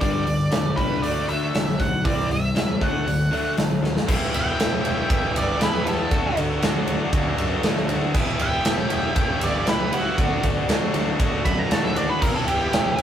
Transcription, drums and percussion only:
0.01 kick, open hi-hat
0.27 open hi-hat
0.52 snare, open hi-hat
0.78 kick, open hi-hat
1.03 open hi-hat
1.29 open hi-hat
1.55 snare, open hi-hat
1.69 snare
1.80 kick, open hi-hat
2.05 kick, open hi-hat
2.31 open hi-hat
2.56 snare, open hi-hat
2.81 kick, open hi-hat
3.08 open hi-hat
3.33 open hi-hat
3.57 snare, open hi-hat
3.84 snare
3.97 snare
4.08 kick, crash
4.34 ride
4.60 snare, ride
4.85 ride
5.10 kick, ride
5.36 ride
5.61 snare, ride
5.74 snare
5.87 ride
6.11 kick, ride
6.37 ride
6.62 snare, ride
6.88 ride
7.13 kick, ride
7.38 ride
7.63 snare, ride
7.77 snare
7.89 ride
8.14 kick, crash
8.39 ride
8.65 snare, ride
8.90 ride
9.16 kick, ride
9.41 ride
9.67 snare, ride
9.93 ride
10.18 kick, ride
10.43 kick, ride
10.69 snare, ride
10.94 snare, ride
11.20 kick, ride
11.45 kick, ride
11.71 snare, ride
11.85 snare
11.96 ride
12.22 kick, crash
12.48 ride
12.73 snare, ride
12.98 ride

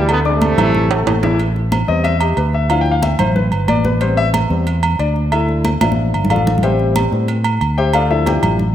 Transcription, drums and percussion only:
0.09 high conga, low agogo
0.25 high conga
0.42 high conga, low agogo
0.58 high conga, low conga, low agogo
0.75 high conga, low conga
0.91 high conga, high timbale, low agogo
1.07 high conga, high timbale, low agogo
1.23 high conga, low timbale
1.39 high conga, low agogo
1.56 high conga
1.72 high conga, low agogo
1.88 high conga
2.05 high conga, low agogo
2.21 high conga, low agogo
2.37 high conga, low agogo
2.53 high conga
2.70 high conga, low agogo
2.86 high conga
3.02 high conga, low agogo
3.19 high conga, low conga, low agogo
3.36 high conga, low conga
3.52 high conga, low agogo
3.68 high conga, low agogo
3.85 high conga
4.01 high conga, low agogo
4.18 high conga
4.34 high conga, low agogo
4.50 high conga
4.67 high conga, low agogo
4.83 high conga, low agogo
4.99 high conga, low agogo
5.16 high conga
5.32 high conga, low agogo
5.49 high conga
5.65 high conga, low agogo
5.81 high conga, low agogo
5.92 high conga
6.14 low agogo
6.25 low conga
6.30 low agogo
6.36 low conga
6.47 low conga
6.58 low conga
6.63 high conga, low agogo
6.79 high conga
6.96 high conga, low agogo
7.12 high conga
7.28 high conga, low agogo
7.44 high conga, low agogo
7.61 high conga, low agogo
7.78 high conga
7.93 high conga, low agogo
8.11 high conga
8.26 high conga, low agogo
8.43 high conga, low conga, low agogo
8.59 high conga, low conga

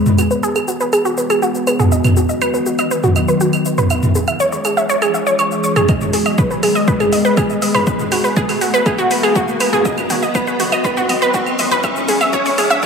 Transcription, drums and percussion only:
0.06 mid tom, shaker
0.18 claves, shaker
0.31 shaker
0.43 shaker
0.56 claves, shaker
0.68 shaker
0.80 shaker
0.93 claves, shaker
1.05 shaker
1.18 shaker
1.30 claves, shaker
1.42 shaker
1.55 shaker
1.67 claves, shaker
1.80 mid tom, shaker
1.92 shaker
2.04 mid tom, claves, shaker
2.17 shaker
2.29 shaker
2.42 claves, shaker
2.54 shaker
2.66 shaker
2.79 claves, shaker
2.91 shaker
3.03 mid tom, shaker
3.16 claves, shaker
3.28 shaker
3.41 shaker
3.53 claves, shaker
3.65 shaker
3.78 mid tom, shaker
3.90 claves, shaker
4.03 mid tom, shaker
4.15 shaker
4.28 claves, shaker
4.40 shaker
4.52 shaker
4.65 claves, shaker
4.77 shaker
4.89 shaker
5.02 claves, shaker
5.14 shaker
5.27 shaker
5.39 claves, shaker
5.51 shaker
5.64 shaker
5.76 mid tom, claves, shaker
5.89 kick, mid tom, claves, shaker
6.01 mid tom, shaker
6.13 open hi-hat, shaker
6.26 claves, shaker
6.38 kick, mid tom, shaker
6.51 shaker
6.63 open hi-hat, claves, shaker
6.75 shaker
6.88 kick, mid tom, shaker
7.00 mid tom, claves, shaker
7.12 open hi-hat, shaker
7.25 shaker
7.37 kick, mid tom, claves, shaker
7.50 shaker
7.62 open hi-hat, shaker
7.75 mid tom, claves, shaker
7.87 kick, mid tom, shaker
7.99 mid tom, shaker
8.12 open hi-hat, claves, shaker
8.24 shaker
8.36 kick, mid tom, shaker
8.49 open hi-hat, claves, shaker
8.61 open hi-hat, shaker
8.74 shaker
8.86 kick, mid tom, claves, shaker
8.98 shaker
9.11 open hi-hat, shaker
9.23 claves, shaker
9.36 kick, mid tom, shaker
9.48 shaker
9.60 open hi-hat, claves, shaker
9.73 mid tom, shaker
9.85 kick, mid tom, shaker
9.98 mid tom, claves, shaker
10.10 open hi-hat, mid tom, shaker
10.23 shaker
10.35 kick, mid tom, claves, shaker
10.47 shaker
10.60 open hi-hat, mid tom, shaker
10.72 claves, shaker
10.84 kick, mid tom, shaker
10.97 mid tom, shaker
11.09 open hi-hat, mid tom, claves, shaker
11.22 shaker
11.34 kick, mid tom, shaker
11.47 claves, shaker
11.59 open hi-hat, mid tom, shaker
11.71 mid tom, shaker
11.84 kick, mid tom, claves, shaker
11.96 mid tom, shaker
12.08 open hi-hat, mid tom, shaker
12.21 mid tom, claves, shaker
12.33 kick, mid tom, shaker
12.46 open hi-hat, mid tom, shaker
12.58 open hi-hat, mid tom, claves, shaker
12.70 mid tom, shaker
12.83 mid tom, shaker

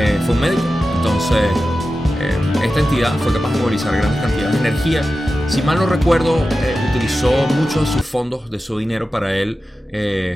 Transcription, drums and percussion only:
0.06 kick, closed hi-hat, tambourine
0.22 tambourine
0.32 kick, closed hi-hat
0.46 tambourine
0.57 snare, closed hi-hat, tambourine
0.81 kick, closed hi-hat, tambourine
1.06 closed hi-hat, tambourine
1.21 tambourine
1.31 kick, closed hi-hat, tambourine
1.43 snare, tambourine
1.55 snare, closed hi-hat, tambourine
1.70 tambourine
1.80 closed hi-hat, tambourine
1.93 tambourine
2.05 kick, closed hi-hat, tambourine
2.19 tambourine
2.30 kick, closed hi-hat
2.43 tambourine
2.54 snare, closed hi-hat, tambourine
2.68 snare
2.79 kick, closed hi-hat, tambourine
3.04 closed hi-hat, tambourine
3.16 tambourine
3.28 kick, closed hi-hat, tambourine
3.42 snare, tambourine
3.54 snare, closed hi-hat, tambourine
3.66 tambourine
3.78 closed hi-hat, tambourine
3.91 tambourine
4.02 kick, closed hi-hat, tambourine
4.15 snare, tambourine
4.28 kick, closed hi-hat, tambourine
4.39 tambourine
4.52 snare, closed hi-hat, tambourine
4.65 tambourine
4.77 kick, closed hi-hat, tambourine
4.92 tambourine
5.03 closed hi-hat, tambourine
5.15 tambourine
5.27 kick, closed hi-hat, tambourine
5.40 tambourine
5.52 snare, tambourine
5.77 mid tom, tambourine
5.89 floor tom, tambourine
6.01 kick, ride
6.27 ride
6.38 kick, tambourine
6.50 snare, ride, tambourine
6.63 kick, snare, tambourine
6.76 snare, ride, tambourine
6.88 kick, tambourine
7.00 ride, tambourine
7.13 tambourine
7.25 kick, snare, ride, tambourine
7.38 tambourine
7.49 snare, ride, tambourine
7.74 ride

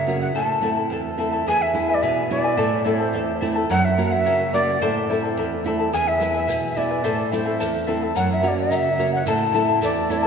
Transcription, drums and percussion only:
5.93 shaker
6.21 shaker
6.49 shaker
7.04 shaker
7.33 shaker
7.61 shaker
8.16 shaker
8.44 shaker
8.71 shaker
9.26 shaker
9.55 shaker
9.82 shaker
10.10 shaker

